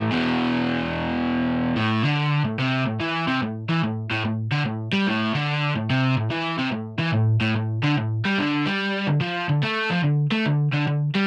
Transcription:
Already playing: A2 E3 A3
0.11 E2 B2 E3
1.76 A2
2.04 D3
2.45 A2
2.59 C3
2.87 A2
3.00 E3
3.28 C3
3.43 A2
3.69 E3
3.84 A2
4.11 A2
4.25 A2
4.52 D3
4.66 A2
4.93 G3
5.07 A2
5.34 D3
5.76 A2
5.90 C3
6.17 A2
6.31 E3
6.58 C3
6.72 A2
6.99 E3
7.14 A2
7.41 A2
7.56 A2
7.83 D3
7.97 A2
8.25 G3
8.39 D3
8.66 G3
9.07 D3
9.21 F3
9.50 D3
9.64 A3
9.91 F3
10.04 D3
10.32 A3
10.46 D3
10.73 D3
10.87 D3
11.15 G3

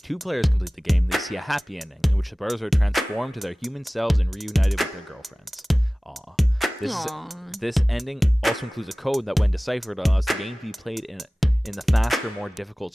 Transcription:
0.21 closed hi-hat
0.44 kick
0.67 closed hi-hat
0.89 kick, closed hi-hat
1.12 clap, closed hi-hat
1.58 closed hi-hat
1.81 closed hi-hat
2.04 kick, closed hi-hat
2.50 closed hi-hat
2.73 kick, closed hi-hat
2.95 clap, closed hi-hat
3.41 closed hi-hat
3.64 closed hi-hat
3.87 closed hi-hat
4.10 kick
4.33 closed hi-hat
4.40 closed hi-hat
4.48 closed hi-hat
4.56 kick, closed hi-hat
4.63 closed hi-hat
4.71 closed hi-hat
4.79 clap, closed hi-hat
5.25 closed hi-hat
5.47 closed hi-hat
5.53 closed hi-hat
5.59 closed hi-hat
5.64 closed hi-hat
5.70 kick, closed hi-hat
6.16 closed hi-hat
6.39 kick, closed hi-hat
6.62 clap, closed hi-hat
7.08 closed hi-hat
7.31 closed hi-hat
7.54 closed hi-hat
7.77 kick
8.00 closed hi-hat
8.22 kick, closed hi-hat
8.45 clap, closed hi-hat
8.91 closed hi-hat
9.14 closed hi-hat
9.37 kick, closed hi-hat
9.83 closed hi-hat
10.05 kick, closed hi-hat
10.28 clap, closed hi-hat
10.74 closed hi-hat
10.97 closed hi-hat
11.20 closed hi-hat
11.43 kick
11.66 closed hi-hat
11.73 closed hi-hat
11.81 closed hi-hat
11.88 kick, closed hi-hat
11.96 closed hi-hat
12.04 closed hi-hat
12.11 clap, closed hi-hat

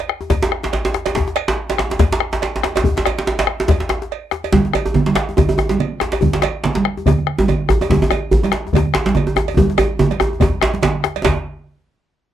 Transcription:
0.00 cowbell
0.09 bombo rim, djembe slap
0.21 djembe tone
0.30 bombo low, cowbell, djembe slap, djembe bass
0.43 bombo rim, djembe slap
0.52 bombo rim
0.63 djembe slap
0.73 cowbell, djembe slap
0.85 djembe slap
0.94 bombo rim, djembe slap
1.06 cowbell, djembe slap, djembe tone
1.15 bombo rim, bombo low, djembe slap, djembe bass
1.27 djembe slap
1.36 bombo rim, cowbell
1.48 djembe slap
1.58 bombo rim, djembe slap
1.70 cowbell, djembe slap
1.78 bombo rim, djembe slap
1.90 djembe slap, djembe tone
1.99 bombo low, cowbell, djembe slap, djembe bass
2.12 bombo rim, djembe slap
2.20 bombo rim
2.33 djembe slap
2.42 cowbell, djembe slap
2.56 djembe slap
2.63 bombo rim, djembe slap
2.75 cowbell, djembe slap, djembe tone
2.84 bombo low, djembe bass
2.96 bombo rim, djembe slap
3.06 bombo rim, cowbell, djembe slap
3.19 djembe slap
3.27 djembe slap
3.39 cowbell, djembe slap
3.47 bombo rim, djembe slap
3.60 djembe slap
3.68 bombo low, cowbell, djembe slap, djembe bass
3.80 bombo rim, djembe slap
3.89 bombo rim, djembe slap
4.02 djembe slap
4.11 bombo rim, cowbell
4.31 bombo rim, djembe slap
4.44 cowbell, djembe tone
4.53 bombo rim, bombo low, djembe slap, high conga, low conga, djembe bass
4.65 djembe slap, high conga
4.73 bombo rim, cowbell, djembe tone
4.86 djembe tone
4.94 bombo rim, djembe tone, high conga, low conga
5.06 djembe slap, high conga
5.15 bombo rim, djembe slap
5.29 djembe tone, high conga
5.37 bombo low, cowbell, djembe slap, djembe tone, djembe bass, low conga
5.49 bombo rim, djembe tone, high conga
5.58 bombo rim, djembe tone
5.69 djembe slap, high conga
5.71 djembe slap
5.80 cowbell, high conga, low conga
6.00 bombo rim, djembe slap
6.12 cowbell, djembe slap, djembe tone
6.21 bombo rim, bombo low, high conga, djembe bass, low conga
6.33 djembe slap, high conga
6.42 bombo rim, cowbell, djembe slap, high conga
6.63 bombo rim, djembe slap, high conga, low conga
6.75 djembe slap, high conga
6.85 bombo rim, djembe slap, high conga
6.97 djembe tone, high conga
7.06 bombo low, cowbell, djembe slap, low conga, djembe bass
7.19 bombo rim, high conga
7.27 bombo rim
7.39 djembe slap, djembe tone, high conga
7.48 cowbell, djembe tone, high conga, low conga
7.69 bombo rim, djembe slap, djembe bass
7.81 cowbell, djembe tone
7.83 djembe tone
7.90 bombo rim, bombo low, djembe slap, high conga, low conga, djembe bass
8.02 djembe slap, djembe tone, high conga
8.11 bombo rim, cowbell, djembe tone, high conga
8.31 bombo rim, high conga, djembe bass, low conga
8.43 cowbell, djembe slap, djembe tone, high conga
8.52 bombo rim, djembe slap, high conga
8.56 djembe slap
8.65 high conga, djembe tone
8.73 bombo low, cowbell, djembe slap, low conga, djembe bass
8.85 bombo rim, high conga
8.94 bombo rim, djembe slap
9.06 djembe slap, high conga
9.09 djembe slap
9.15 cowbell, djembe tone, high conga, low conga
9.27 djembe tone
9.36 bombo rim, djembe slap, djembe tone
9.48 cowbell, djembe tone
9.57 bombo low, high conga, djembe tone, low conga, djembe bass
9.70 djembe slap
9.78 bombo rim, cowbell, djembe tone
9.99 djembe tone, high conga, low conga
10.11 cowbell, djembe slap, high conga
10.19 bombo rim, high conga, djembe tone
10.33 djembe tone
10.40 bombo rim, bombo low, cowbell, djembe slap, djembe tone, low conga, djembe bass
10.54 high conga
10.62 bombo rim, djembe slap, high conga
10.74 bombo rim, djembe slap, high conga
10.83 cowbell, djembe slap, low conga
10.95 high conga
11.04 bombo rim, djembe slap
11.16 cowbell, djembe tone, high conga
11.24 bombo low, cowbell, djembe slap, djembe bass, low conga

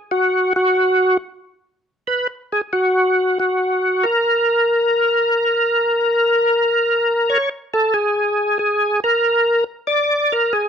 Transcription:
0.11 F#4
0.56 F#4
2.07 B4
2.52 G#4
2.73 F#4
3.40 F#4
4.03 A#4
7.30 C#5
7.74 A4
7.94 G#4
8.59 G#4
9.04 A#4
9.87 D5
10.32 A#4
10.53 G#4

